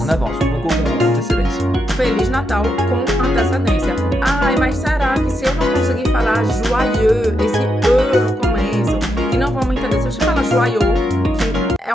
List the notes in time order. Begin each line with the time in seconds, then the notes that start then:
Already playing: G#3 A#3 C#4
0.11 F1, muted clean electric guitar stroke, kick, closed hi-hat
0.26 G#3 C#4 F4 G#4, muted clean electric guitar stroke
0.40 A#2 C#4 F4 G#4 C#5, kick, closed hi-hat
0.55 F4 G#4 C#5
0.70 A#1 D#4 D#5, snare, clap, closed hi-hat
0.85 G#3 C#4 F4 A#4, muted clean electric guitar stroke
1.00 A#2 F4 G#4 C#5 F5, open hi-hat
1.15 F4 G#4 C#5, closed hi-hat
1.29 F#1 F#3 F4 A#4 C#5 F5, kick, closed hi-hat
1.45 F#3 C#4 F4 A#4
1.59 F#2, muted clean electric guitar stroke, closed hi-hat
1.74 F4 F#4 A#4 C#5 F#5, kick
1.89 F#1, muted clean electric guitar stroke, snare, clap, closed hi-hat
2.04 F#3 C#4 F4 A#4 C#5
2.19 F#2 F#4 F#5, muted clean electric guitar stroke, kick, closed hi-hat
2.34 F#2, muted clean electric guitar stroke, closed hi-hat
2.48 C#2, muted clean electric guitar stroke, closed hi-hat
2.63 F#3 C#4 F4 A#4, muted clean electric guitar stroke
2.78 F#2 F4 G#4 A#4 C#5 G#5, closed hi-hat
2.93 F4 A#4 C#5
3.08 F#1 G#4 G#5, snare, clap, closed hi-hat
3.23 F#3 C#4 F4 G#4, muted clean electric guitar stroke
3.37 F#2 F4 F#4 A#4 C#5 F#5, open hi-hat
3.52 muted clean electric guitar stroke, closed hi-hat
3.67 F1 F3 D#4 F4 B4 C#5 D#5, kick, closed hi-hat
3.82 G#3 C#4 F4 B4
3.97 F2, muted clean electric guitar stroke, closed hi-hat
4.12 C#4 F4 B4 C#5, kick
4.27 F1, muted clean electric guitar stroke, snare, clap, closed hi-hat
4.41 G#3 C#4 F4 B4 C#5
4.57 F2 D#4 D#5, kick, closed hi-hat
4.71 F2, muted clean electric guitar stroke, closed hi-hat
4.86 G#1, muted clean electric guitar stroke, kick, closed hi-hat
5.01 G#3 C#4 F4 B4 C#5
5.16 F2 D#4 D#5, muted clean electric guitar stroke, kick, closed hi-hat
5.31 muted clean electric guitar stroke
5.46 F1, snare, clap, closed hi-hat
5.60 G#3 C#4 F4 B4, muted clean electric guitar stroke
5.75 F2 F4 B4 C#5, open hi-hat
5.90 muted clean electric guitar stroke
6.05 G#1 G#3 D#4 F#4 B4 D#5, kick, closed hi-hat
6.20 G#3 D#4 F#4 B4
6.34 G#2, muted clean electric guitar stroke, closed hi-hat
6.49 F#4 B4 D#5 F#5, kick
6.64 G#1, muted clean electric guitar stroke, snare, clap, closed hi-hat
6.79 G#3 D#4 F#4 B4 D#5
6.94 G#2 F#4 F#5, muted clean electric guitar stroke, kick, closed hi-hat
7.09 G#2, muted clean electric guitar stroke, closed hi-hat
7.24 D#2, muted clean electric guitar stroke, closed hi-hat
7.39 G#3 D#4 F#4 B4, muted clean electric guitar stroke
7.53 G#2 F#4 G#4 B4 D#5 G#5, closed hi-hat
7.68 F#4 B4 D#5
7.83 G#1 G#4 G#5, snare, clap, closed hi-hat
7.98 G#3 D#4 F#4 B4, muted clean electric guitar stroke
8.13 G#2 F#4 B4 D#5 F#5, open hi-hat
8.28 muted clean electric guitar stroke, closed hi-hat
8.42 A#1 A#3 C#4 F4 G#4 C#5 F5, kick, closed hi-hat
8.57 G#3 C#4 F4 A#4
8.72 A#2, closed hi-hat
8.87 D#4 F4 G#4 C#5 D#5, kick
9.02 A#1, snare, clap, closed hi-hat
9.17 G#3 C#4 F4 G#4 A#4 C#5
9.32 A#2 F4 F5, kick, closed hi-hat
9.47 A#2, muted clean electric guitar stroke, closed hi-hat
9.61 F1, muted clean electric guitar stroke, kick, closed hi-hat
9.76 G#3 C#4 F4 G#4 A#4 C#5
9.91 A#2 C#4 C#5, muted clean electric guitar stroke, kick, closed hi-hat
10.06 muted clean electric guitar stroke
10.21 A#1 D#4 F4 G#4 C#5 D#5, snare, clap, closed hi-hat
10.36 G#3 C#4 F4 A#4, muted clean electric guitar stroke
10.51 A#2 F4 F5, muted clean electric guitar stroke, open hi-hat
10.65 F4 G#4 C#5, closed hi-hat
10.80 F#1 F#3 F4 A#4 C#5 F5, kick, closed hi-hat
10.95 F#3 C#4 F4 A#4
11.10 F#2, closed hi-hat
11.25 D#4 F4 A#4 C#5 D#5, kick
11.40 F#1, muted clean electric guitar stroke, snare, clap, closed hi-hat
11.54 F#3 C#4 F4 A#4 C#5
11.69 F#2 F4 F5, muted clean electric guitar stroke, kick, closed hi-hat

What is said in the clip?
On avance um pouco com antecedência. Feliz Natal com antecedência. Ai, mas será que se eu não conseguir falar joyeux, esse E no começo, que não vão me entender? Se você falar joyeux, que é